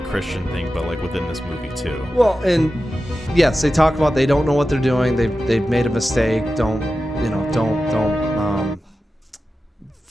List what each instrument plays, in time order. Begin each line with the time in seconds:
Already playing: detuned saw bass D#1, cello section C4, french horn section F#4 A#4, violin section C5
0.10 double bass section D#2, synth arpeggio sound A#3, viola section D#5 F#5
0.27 double bass section D#2, synth arpeggio sound D#4, viola section A#4 D#5
0.44 detuned saw bass B1, double bass section B1, cello section B3, synth arpeggio sound B3, viola section F#4 B4, violin section B4, french horn section D#5, taiko, reverse cymbal
0.62 double bass section B1, synth arpeggio sound F#4, viola section B4 D#5
0.80 double bass section B1, synth arpeggio sound F#4, viola section D#5 F#5
0.97 double bass section B1, synth arpeggio sound D#4, viola section B4 D#5
1.15 double bass section B1, synth arpeggio sound B3, viola section F#4 B4
1.33 double bass section B1, synth arpeggio sound F#4, viola section B4 D#5
1.50 double bass section B1, synth arpeggio sound F#4, viola section D#5 F#5
1.68 double bass section B1, synth arpeggio sound F#4, viola section B4 D#5
1.86 double bass section B1, synth arpeggio sound B3, viola section F#4 B4, taiko
2.03 double bass section B1, synth arpeggio sound F#4, viola section B4 D#5
2.21 double bass section B1, synth arpeggio sound D#4, viola section D#5 F#5
2.39 double bass section B1, synth arpeggio sound F#4, viola section B4 D#5
2.56 double bass section B1, synth arpeggio sound B3, viola section F#4 B4, taiko mid
2.75 taiko high
2.91 double bass section B1, synth arpeggio sound F#4, viola section D#5 F#5, taiko low-mid
3.09 double bass section B1, synth arpeggio sound B4, viola section B4 D#5, taiko low
3.27 double bass section C2, detuned saw bass C2, synth arpeggio sound C3, cello section D#3, french horn section D#4, viola section G4, violin section C5 G5, taiko, impact
3.45 synth arpeggio sound C4, taiko low-mid
3.62 double bass section C2, synth arpeggio sound D#3, viola section G4, violin section C5 G5
3.80 synth arpeggio sound C3, taiko
3.98 double bass section C2, synth arpeggio sound D#3, viola section G4, violin section C5 G5, taiko low-mid
4.16 synth arpeggio sound C4
4.33 double bass section C2, synth arpeggio sound C3, cello section F3, french horn section F4, viola section G4, violin section C5 G5, taiko
4.51 synth arpeggio sound G3
4.68 double bass section C2, synth arpeggio sound C3, cello section G3, viola section G4, french horn section G4, violin section C5 G5, taiko
4.86 synth arpeggio sound D#3, taiko low-mid
5.04 double bass section C2, synth arpeggio sound D#3, viola section G4, violin section C5 G5
5.21 synth arpeggio sound C3, taiko
5.39 double bass section C2, synth arpeggio sound C4, viola section G4, violin section C5 G5
5.57 synth arpeggio sound G3, taiko low-mid
5.74 double bass section C2, synth arpeggio sound C3, cello section C3, french horn section C4, viola section G4, violin section C5 G5
5.92 synth arpeggio sound G3
6.09 double bass section C2, detuned saw bass C2, synth arpeggio sound C3, cello section D#3, french horn section D#4, viola section G4, violin section C5 G5, taiko
6.27 synth arpeggio sound C4, taiko low-mid
6.44 double bass section C2, synth arpeggio sound D#3, viola section G4, violin section C5 G5
6.62 synth arpeggio sound C3, taiko
6.80 double bass section C2, synth arpeggio sound D#3, cello section D#3, french horn section D#4, viola section G4, violin section C5 G5, taiko low-mid
6.98 synth arpeggio sound C4
7.15 double bass section C2, synth arpeggio sound C3, viola section G4, violin section C5 G5, taiko
7.33 synth arpeggio sound G3
7.50 double bass section C2, synth arpeggio sound C3, viola section G4, violin section C5 G5, taiko
7.68 synth arpeggio sound D#3, taiko low-mid
7.86 double bass section C2, synth arpeggio sound D#3, viola section G4, violin section C5 G5
8.03 synth arpeggio sound C3, taiko
8.21 double bass section C2, synth arpeggio sound C4, viola section G4, violin section C5 G5
8.38 synth arpeggio sound G3, taiko low-mid
8.56 double bass section C2, synth arpeggio sound C3, viola section G4, violin section C5 G5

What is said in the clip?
Christian thing, but like within this movie too. well and yes they talk about they don't know what they're doing they've they've made a mistake don't you know don't don't um